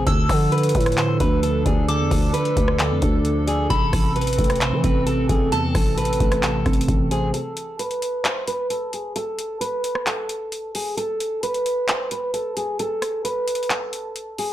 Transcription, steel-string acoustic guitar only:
0.06 0.49 A4 loud
0.52 0.95 B4 medium
0.98 1.19 C5 medium
1.20 1.42 B4 medium
1.43 1.64 A4 medium
1.66 1.87 G#4 medium
1.88 2.31 A4 loud
2.34 2.76 B4 medium
2.79 3.43 A4 medium
3.48 3.69 G#4 medium
3.70 4.13 A4 loud
4.16 4.58 B4 medium
4.62 4.83 C5 medium
4.84 5.06 B4 medium
5.06 5.28 A4 medium
5.30 5.51 G#4 medium
5.52 5.95 A4 loud
5.97 6.40 B4 medium
6.43 7.07 A4 medium
7.11 7.33 G#4 medium
7.34 7.77 A4 loud
7.79 8.22 B4 medium
8.25 8.46 C5 medium
8.48 8.69 B4 medium
8.70 8.92 A4 medium
8.94 9.15 G#4 medium
9.16 9.58 A4 loud
9.61 10.04 B4 medium
10.06 10.71 A4 medium
10.75 10.96 G#4 medium
10.97 11.40 A4 loud
11.43 11.86 B4 medium
11.89 12.10 C5 medium
12.12 12.33 B4 medium
12.34 12.55 A4 medium
12.57 12.78 G#4 medium
12.80 13.22 A4 loud
13.25 13.67 B4 medium
13.70 14.34 A4 medium
14.39 14.53 G#4 medium

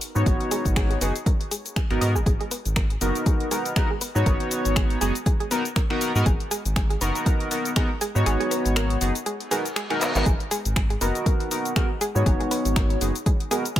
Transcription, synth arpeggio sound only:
0.26 0.30 G#4 medium
0.51 0.57 G#4 loud
0.76 0.82 G#4 loud
0.90 0.97 G#4 medium
1.01 1.07 B4 medium
1.26 1.30 A#4 medium
1.51 1.57 G#4 medium
1.76 1.82 G#4 medium
2.01 2.10 D#5 loud
2.15 2.20 G#4 loud
2.26 2.32 G#4 loud
2.41 2.47 G#4 medium
2.51 2.57 B4 medium
2.76 2.80 A#4 medium
3.26 3.30 G#4 medium
3.51 3.57 G#4 loud
3.76 3.82 G#4 loud
3.90 3.97 G#4 medium
4.01 4.07 B4 medium
4.26 4.30 A#4 medium
4.76 4.80 G#4 medium
5.01 5.07 G#4 loud
5.26 5.32 G#4 loud
5.40 5.47 G#4 medium
5.51 5.57 B4 medium
5.76 5.80 A#4 medium
6.26 6.30 G#4 medium
6.51 6.57 G#4 loud
6.76 6.82 G#4 loud
6.90 6.97 G#4 medium
7.01 7.07 B4 medium
7.26 7.30 A#4 medium
7.76 7.80 G#4 medium
8.01 8.07 G#4 loud
8.26 8.32 G#4 loud
8.40 8.47 G#4 medium
8.51 8.57 B4 medium
8.76 8.80 A#4 medium
9.26 9.30 G#4 medium
9.51 9.57 G#4 loud
9.76 9.82 G#4 loud
9.90 9.97 G#4 medium
10.01 10.07 B4 medium
10.26 10.30 G#4 medium
10.51 10.57 G#4 loud
10.76 10.82 G#4 loud
10.90 10.97 G#4 medium
11.01 11.07 B4 medium
11.26 11.30 A#4 medium
11.76 11.80 G#4 medium
12.01 12.07 G#4 loud
12.26 12.32 G#4 loud
12.40 12.47 G#4 medium
12.51 12.57 B4 medium
12.76 12.80 A#4 medium
13.26 13.30 G#4 medium
13.51 13.57 G#4 loud
13.76 13.80 G#4 loud

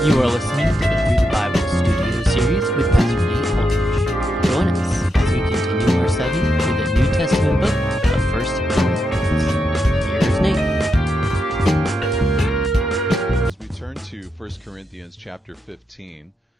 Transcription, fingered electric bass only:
0.10 0.25 A#2 medium
0.46 muted fingered electric bass stroke soft
0.64 1.18 G#1 medium
1.18 1.33 A#1 medium
1.54 muted fingered electric bass stroke soft
1.72 2.17 F2 medium
2.26 2.56 A#1 loud
2.98 3.14 A#2 loud
3.35 muted fingered electric bass stroke soft
3.53 4.07 G#1 medium
4.07 4.22 A#1 medium
4.43 muted fingered electric bass stroke soft
4.61 5.06 F2 medium
5.16 5.45 F1 loud
5.87 6.03 F2 medium
6.24 muted fingered electric bass stroke soft
6.42 6.97 D#2 medium
6.96 7.11 F1 medium
7.33 muted fingered electric bass stroke soft
7.51 7.96 C2 medium
8.04 8.34 F1 loud
8.77 8.92 F2 medium
9.13 muted fingered electric bass stroke soft
9.31 9.86 D#2 medium
9.85 10.00 F1 medium
10.22 muted fingered electric bass stroke soft
10.40 10.85 D2 medium
10.94 11.24 D#2 medium
11.66 11.81 D#3 medium
12.02 muted fingered electric bass stroke soft
12.21 12.75 C#2 medium
12.75 12.90 D#2 medium
13.11 muted fingered electric bass stroke soft
13.29 13.50 B1 medium

